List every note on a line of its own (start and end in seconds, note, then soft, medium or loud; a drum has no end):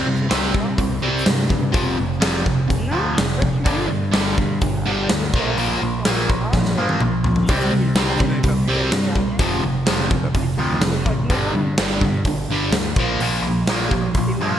0.06 0.28 C3 medium
0.06 0.27 C3 medium
0.06 0.29 G3 medium
0.29 0.52 C2 medium
0.29 0.52 C3 medium
0.29 0.53 G3 medium
0.29 0.54 C4 loud
0.29 snare loud
0.29 open hi-hat medium
0.53 0.76 C3 medium
0.53 0.75 C3 medium
0.53 0.76 G3 medium
0.53 kick medium
0.78 0.99 C2 medium
0.78 1.01 C3 medium
0.78 1.01 G3 medium
0.78 kick medium
0.78 open hi-hat medium
1.01 1.22 C2 medium
1.01 1.24 C3 medium
1.01 1.24 G3 medium
1.01 1.26 C4 loud
1.25 1.47 G2 medium
1.25 1.48 C3 medium
1.25 1.48 G3 medium
1.25 snare loud
1.25 open hi-hat medium
1.49 1.71 G2 medium
1.49 1.71 C3 medium
1.49 1.72 G3 medium
1.49 kick medium
1.72 1.95 F1 medium
1.72 1.96 F2 medium
1.72 1.96 C3 medium
1.72 1.97 F3 loud
1.72 kick loud
1.72 open hi-hat medium
1.97 2.19 F1 medium
1.97 2.19 F2 medium
1.97 2.20 C3 medium
2.20 2.43 F1 medium
2.20 2.44 F2 medium
2.20 2.44 C3 medium
2.20 2.45 F3 medium
2.20 snare loud
2.20 open hi-hat soft
2.45 2.67 F1 medium
2.45 2.67 F2 medium
2.45 2.67 C3 medium
2.45 kick medium
2.68 2.90 F1 medium
2.68 2.90 F2 medium
2.68 2.91 C3 medium
2.68 kick medium
2.68 open hi-hat medium
2.91 3.15 D2 medium
2.91 3.16 F2 medium
2.91 3.16 C3 medium
2.91 3.16 F3 loud
3.17 3.39 F1 medium
3.17 3.39 F2 medium
3.17 3.39 C3 medium
3.17 snare loud
3.17 open hi-hat soft
3.40 3.62 F1 medium
3.40 3.63 F2 medium
3.40 3.63 C3 medium
3.40 kick medium
3.65 3.87 G1 medium
3.65 3.87 G2 medium
3.65 3.87 D3 medium
3.65 3.89 G3 loud
3.65 kick loud
3.65 open hi-hat soft
3.88 4.11 G2 medium
3.88 4.11 D3 medium
4.12 4.34 G1 medium
4.12 4.36 G2 medium
4.12 4.36 D3 loud
4.12 4.36 G3 loud
4.12 snare loud
4.12 open hi-hat medium
4.37 4.60 G2 medium
4.37 4.58 G2 medium
4.37 4.60 D3 medium
4.37 kick medium
4.61 4.82 G1 medium
4.61 4.84 G2 medium
4.61 4.84 D3 medium
4.61 kick medium
4.61 open hi-hat medium
4.86 5.07 G1 medium
4.86 5.09 G2 medium
4.86 5.09 D3 loud
4.86 5.09 G3 loud
5.10 5.31 D2 medium
5.10 5.32 G2 medium
5.10 5.32 D3 medium
5.10 snare loud
5.10 open hi-hat medium
5.33 5.54 A#1 medium
5.33 5.57 A#2 medium
5.33 5.58 F3 medium
5.33 5.58 A#3 medium
5.33 kick loud
5.57 5.77 A#1 medium
5.57 5.81 A#2 medium
5.57 5.81 F3 loud
5.57 5.81 A#3 medium
5.57 open hi-hat medium
5.82 6.02 A#1 medium
5.82 6.04 A#2 medium
5.82 6.04 F3 medium
6.05 6.26 A#1 medium
6.05 6.28 A#2 medium
6.05 6.29 F3 medium
6.05 6.29 A#3 loud
6.05 snare loud
6.05 open hi-hat medium
6.29 6.49 A#1 medium
6.29 6.51 A#2 medium
6.29 6.52 F3 medium
6.29 kick medium
6.53 6.74 A#1 medium
6.53 6.75 A#2 medium
6.53 6.75 F3 medium
6.53 kick medium
6.53 snare medium
6.65 snare medium
6.76 6.97 G2 medium
6.76 7.00 A#2 medium
6.76 7.00 F3 medium
6.76 7.01 A#3 medium
6.89 high tom medium
7.00 7.21 A#1 medium
7.00 7.23 A#2 medium
7.00 7.23 F3 medium
7.00 mid tom medium
7.23 7.44 A#1 medium
7.23 7.47 A#2 medium
7.23 7.47 F3 medium
7.23 floor tom medium
7.36 floor tom medium
7.49 7.69 C2 medium
7.49 7.71 C3 medium
7.49 7.72 G3 loud
7.49 7.72 C4 medium
7.49 kick loud
7.49 open hi-hat medium
7.72 7.94 C3 medium
7.72 7.93 C3 medium
7.72 7.94 G3 medium
7.95 8.16 C2 medium
7.95 8.19 C3 medium
7.95 8.19 G3 medium
7.95 8.20 C4 medium
7.95 snare loud
7.95 open hi-hat soft
8.20 8.42 C3 medium
8.20 8.41 C3 medium
8.20 8.42 G3 medium
8.20 kick medium
8.43 8.64 C2 medium
8.43 8.66 C3 medium
8.43 8.66 G3 medium
8.43 kick medium
8.43 open hi-hat medium
8.68 8.89 C2 medium
8.68 8.90 C3 medium
8.68 8.90 G3 medium
8.68 8.91 C4 loud
8.91 9.12 G2 medium
8.91 9.13 C3 medium
8.91 9.13 G3 medium
8.91 snare loud
8.91 open hi-hat medium
9.15 9.36 C2 medium
9.15 9.38 C3 medium
9.15 9.38 G3 medium
9.15 kick medium
9.39 9.59 F1 medium
9.39 9.62 F2 loud
9.39 9.63 C3 medium
9.39 9.63 F3 loud
9.39 kick loud
9.39 open hi-hat medium
9.64 9.84 F1 medium
9.64 9.85 F2 medium
9.64 9.85 C3 medium
9.86 10.08 F1 medium
9.86 10.09 F2 medium
9.86 10.09 C3 medium
9.86 10.10 F3 medium
9.86 snare loud
9.86 open hi-hat medium
10.11 10.31 F1 medium
10.11 10.33 F2 medium
10.11 10.32 C3 medium
10.11 kick medium
10.34 10.55 F1 medium
10.34 10.56 F2 medium
10.34 10.57 C3 medium
10.34 kick medium
10.34 open hi-hat medium
10.58 10.78 D2 medium
10.58 10.81 F2 medium
10.58 10.81 C3 medium
10.58 10.82 F3 loud
10.81 11.02 F1 medium
10.81 11.04 F2 medium
10.81 11.04 C3 medium
10.81 snare loud
10.81 open hi-hat medium
11.06 11.26 A1 medium
11.06 11.28 F2 medium
11.06 11.29 C3 medium
11.06 kick medium
11.30 11.50 G1 medium
11.30 11.53 G2 medium
11.30 11.53 D3 medium
11.30 11.53 G3 loud
11.30 kick loud
11.30 open hi-hat medium
11.55 11.75 G2 medium
11.55 11.76 G2 medium
11.55 11.76 D3 medium
11.78 11.99 G1 medium
11.78 12.01 G2 medium
11.78 12.01 D3 medium
11.78 12.01 G3 loud
11.78 snare loud
11.78 open hi-hat soft
12.01 12.22 G2 medium
12.01 12.25 G2 medium
12.01 12.25 D3 medium
12.01 kick medium
12.25 12.45 G1 medium
12.25 12.48 G2 medium
12.25 12.48 D3 medium
12.25 kick medium
12.25 open hi-hat medium
12.49 12.69 G1 medium
12.49 12.72 G2 medium
12.49 12.73 D3 loud
12.49 12.73 G3 loud
12.72 12.92 D2 medium
12.72 12.95 G2 medium
12.72 12.96 D3 medium
12.72 snare loud
12.72 open hi-hat medium
12.96 13.17 A#1 medium
12.96 13.20 A#2 medium
12.96 13.20 F3 medium
12.96 13.21 A#3 medium
12.96 kick loud
13.19 13.40 A#1 loud
13.19 13.44 A#2 medium
13.19 13.44 F3 medium
13.19 13.44 A#3 loud
13.19 open hi-hat medium
13.42 13.63 A#1 medium
13.47 13.67 A#2 medium
13.47 13.67 F3 medium
13.66 13.87 A#1 medium
13.66 13.91 A#2 medium
13.66 13.91 F3 loud
13.66 snare loud
13.66 open hi-hat medium
13.70 13.92 A#3 medium
13.91 14.12 A#1 medium
13.91 14.14 A#2 medium
13.91 14.14 F3 medium
13.91 kick medium
14.14 14.35 A#1 medium
14.14 14.38 A#2 medium
14.14 14.38 F3 medium
14.14 kick medium
14.14 open hi-hat medium
14.39 14.58 G2 medium
14.39 14.58 A#2 medium
14.39 14.58 F3 loud
14.39 14.58 A#3 loud